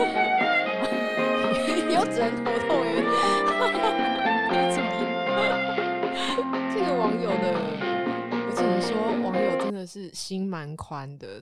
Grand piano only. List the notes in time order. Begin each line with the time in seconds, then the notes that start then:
0.15 G#3 G#4 G#5
0.40 D#3 D#4 D#5
0.66 G#3 G#4 G#5
1.18 C4 C5 C6
1.69 D#4 D#5 D#6
2.21 A#3 A#4 A#5
2.71 E3 E4 E5
3.22 G3 G4 G5
3.74 E4 E5 E6
4.25 A3 A4 A5
4.50 F3 F4 F5
4.76 A3 A4 A5
5.26 C4 C5 C6
5.78 F4 F5 F6
6.28 C4 C5 C6
6.79 F3 F4 F5
7.30 A3 A4 A5
7.80 F4 F5 F6
8.31 A#3 A#4 A#5
8.57 F3 F4 F5
8.83 A#3 A#4 A#5
9.34 C4 C5 C6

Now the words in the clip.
头痛啊！你又只能头痛耶？可以怎么样？这个网友的，我只能说网友真的是心蛮宽的。